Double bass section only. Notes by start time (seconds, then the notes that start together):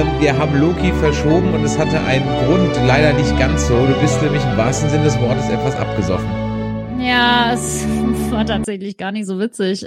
Already playing: C2
0.29 E2
0.79 D2
1.28 A1
1.77 F#1
2.26 B1
2.75 B1
3.24 D2
3.74 E1
4.24 G1
4.76 A1
5.82 A1
6.86 D2